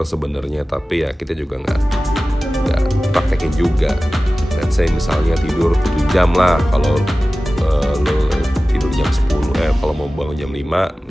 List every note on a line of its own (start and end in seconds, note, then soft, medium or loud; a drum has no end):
1.68 9.60 G2 medium
1.68 3.62 A#2 medium
1.68 9.60 G3 medium
1.68 2.43 D4 loud
1.68 1.75 G4 medium
1.68 3.63 G4 medium
1.68 7.54 A4 medium
1.68 1.75 G5 medium
1.68 kick loud
1.68 closed hi-hat soft
1.68 cabasa medium
1.80 closed hi-hat soft
1.80 cabasa soft
1.92 2.01 G1 loud
1.92 1.99 F#4 medium
1.92 1.99 F#5 medium
1.92 clap medium
1.92 closed hi-hat loud
1.92 percussion blips medium
2.05 2.14 G1 medium
2.05 closed hi-hat soft
2.05 cabasa medium
2.16 2.24 G4 medium
2.16 2.24 G5 medium
2.16 kick loud
2.16 clap loud
2.16 closed hi-hat soft
2.16 cabasa medium
2.30 cross-stick medium
2.30 closed hi-hat soft
2.30 cabasa soft
2.41 2.51 G1 loud
2.41 3.30 C4 loud
2.41 2.49 G5 medium
2.41 2.49 G6 medium
2.41 closed hi-hat loud
2.54 2.63 G1 medium
2.54 2.61 D5 medium
2.54 2.61 D6 medium
2.54 closed hi-hat soft
2.54 cabasa medium
2.66 kick loud
2.66 closed hi-hat soft
2.66 cabasa medium
2.79 2.85 F#4 medium
2.79 2.85 F#5 medium
2.79 closed hi-hat soft
2.79 cabasa soft
2.91 3.00 G2 medium
2.91 closed hi-hat loud
3.03 3.12 G2 medium
3.03 3.10 D5 medium
3.03 3.10 D6 medium
3.03 closed hi-hat soft
3.03 cabasa medium
3.15 3.22 G4 medium
3.15 3.22 G5 medium
3.15 kick loud
3.15 cross-stick medium
3.15 clap loud
3.15 closed hi-hat soft
3.15 cabasa medium
3.28 closed hi-hat soft
3.28 cabasa soft
3.40 3.49 G1 medium
3.40 3.47 F#4 medium
3.40 3.47 F#5 medium
3.40 closed hi-hat loud
3.52 3.61 G1 medium
3.52 closed hi-hat soft
3.52 cabasa medium
3.64 5.59 D3 medium
3.64 5.59 F#4 medium
3.64 3.72 F#4 medium
3.64 3.72 F#5 medium
3.64 kick loud
3.64 closed hi-hat soft
3.64 cabasa medium
3.77 closed hi-hat soft
3.77 cabasa soft
3.89 3.98 D2 medium
3.89 3.96 F#5 medium
3.89 3.96 F#6 medium
3.89 closed hi-hat loud
3.89 percussion blips medium
4.01 4.10 D2 medium
4.01 4.08 D5 medium
4.01 4.08 D6 medium
4.01 cross-stick medium
4.01 closed hi-hat soft
4.01 cabasa medium
4.14 kick loud
4.14 clap loud
4.14 closed hi-hat soft
4.14 cabasa medium
4.26 4.33 F#4 medium
4.26 4.33 F#5 medium
4.26 closed hi-hat soft
4.26 cabasa soft
4.38 4.47 D2 medium
4.38 closed hi-hat loud
4.51 4.59 D2 medium
4.51 4.58 D5 medium
4.51 4.58 D6 medium
4.51 closed hi-hat soft
4.51 cabasa medium
4.62 4.70 F#4 medium
4.62 4.70 F#5 medium
4.62 kick loud
4.62 closed hi-hat soft
4.62 cabasa medium
4.75 closed hi-hat soft
4.75 cabasa soft
4.87 4.96 D1 loud
4.87 4.95 F#4 medium
4.87 4.95 F#5 medium
4.87 cross-stick medium
4.87 closed hi-hat loud
5.00 5.09 D1 medium
5.00 closed hi-hat soft
5.00 cabasa medium
5.12 5.19 F#4 medium
5.12 5.19 F#5 medium
5.12 kick loud
5.12 clap loud
5.12 closed hi-hat soft
5.12 cabasa medium
5.25 closed hi-hat soft
5.25 cabasa soft
5.36 5.46 D2 medium
5.36 5.44 F#5 medium
5.36 5.44 F#6 medium
5.36 closed hi-hat loud
5.49 5.58 D2 medium
5.49 5.56 D5 medium
5.49 5.56 D6 medium
5.49 closed hi-hat soft
5.49 percussion blips medium
5.49 cabasa medium
5.61 7.56 A#2 medium
5.61 6.25 D4 loud
5.61 9.51 G4 medium
5.61 kick loud
5.61 closed hi-hat soft
5.61 cabasa medium
5.74 5.81 F#4 medium
5.74 5.81 F#5 medium
5.74 cross-stick medium
5.74 closed hi-hat soft
5.74 cabasa soft
5.86 5.95 G1 loud
5.86 clap medium
5.86 closed hi-hat loud
5.86 percussion blips medium
5.98 6.07 G1 medium
5.98 6.05 D5 medium
5.98 6.05 D6 medium
5.98 closed hi-hat soft
5.98 cabasa medium
6.10 6.17 G4 medium
6.10 6.17 G5 medium
6.10 kick loud
6.10 clap loud
6.10 closed hi-hat soft
6.10 cabasa medium
6.23 closed hi-hat soft
6.23 cabasa soft
6.35 6.44 G1 medium
6.35 7.24 A#3 loud
6.35 6.42 F#4 medium
6.35 6.42 F#5 medium
6.35 closed hi-hat loud
6.47 6.56 G1 medium
6.47 closed hi-hat soft
6.47 cabasa medium
6.59 6.67 G4 medium
6.59 6.67 G5 medium
6.59 kick loud
6.59 cross-stick medium
6.59 closed hi-hat soft
6.59 cabasa medium
6.72 closed hi-hat soft
6.72 cabasa soft
6.84 6.93 G2 medium
6.84 6.91 G5 medium
6.84 6.91 G6 medium
6.84 closed hi-hat loud
6.96 7.05 G2 medium
6.96 7.04 D5 medium
6.96 7.04 D6 medium
6.96 closed hi-hat soft
6.96 cabasa medium
7.08 kick loud
7.08 clap loud
7.08 closed hi-hat soft
7.08 cabasa medium
7.21 7.28 F#4 medium
7.21 7.28 F#5 medium
7.21 closed hi-hat soft
7.21 cabasa soft
7.33 7.42 G1 medium
7.33 closed hi-hat loud
7.46 7.54 G1 medium
7.46 7.53 D5 medium
7.46 7.53 D6 medium
7.46 cross-stick medium
7.46 closed hi-hat soft
7.46 cabasa medium
7.57 9.53 D3 medium
7.57 9.53 C4 medium
7.57 7.65 G4 medium
7.57 7.65 G5 medium
7.57 kick loud
7.57 closed hi-hat soft
7.57 cabasa medium
7.70 closed hi-hat soft
7.70 cabasa soft
7.82 7.92 C2 loud
7.82 7.90 F#4 medium
7.82 7.90 F#5 medium
7.82 closed hi-hat loud
7.82 percussion blips medium
7.95 8.04 C2 medium
7.95 closed hi-hat soft
7.95 cabasa medium
8.07 8.14 G4 medium
8.07 8.14 G5 medium
8.07 kick loud
8.07 clap loud
8.07 closed hi-hat soft
8.07 cabasa medium
8.20 closed hi-hat soft
8.20 cabasa soft
8.32 8.41 C2 loud
8.32 8.39 G5 medium
8.32 8.39 G6 medium
8.32 cross-stick medium
8.32 clap medium
8.32 closed hi-hat loud
8.44 8.53 C2 medium
8.44 8.51 D5 medium
8.44 8.51 D6 medium
8.44 closed hi-hat soft
8.44 cabasa medium
8.55 kick loud
8.55 closed hi-hat soft
8.55 cabasa medium
8.69 8.76 F#4 medium
8.69 8.76 F#5 medium
8.69 closed hi-hat soft
8.69 cabasa soft
8.81 8.90 G1 medium
8.81 closed hi-hat loud
8.92 9.02 G1 medium
8.92 9.00 A#5 loud
8.92 9.00 A#6 medium
8.92 closed hi-hat soft
8.92 cabasa medium
9.05 9.10 G5 medium
9.05 9.10 G6 medium
9.05 kick loud
9.05 clap loud
9.05 closed hi-hat soft
9.05 cabasa medium
9.18 cross-stick medium
9.18 closed hi-hat soft
9.18 cabasa soft
9.30 9.39 C2 medium
9.30 9.41 D5 medium
9.30 9.41 D6 medium
9.30 closed hi-hat loud
9.43 9.51 C2 medium
9.43 closed hi-hat soft
9.43 percussion blips medium
9.43 cabasa medium
9.55 9.77 G1 loud
9.55 9.73 A#3 medium
9.55 9.78 G4 medium
9.55 kick loud
9.55 snare loud
9.55 crash medium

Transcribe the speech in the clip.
sebenarnya tapi ya kita juga nggak nggak praktekin juga let's say misalnya tidur 7 jam lah kalau uh, lo tidur jam 10 eh kalau mau bangun jam 5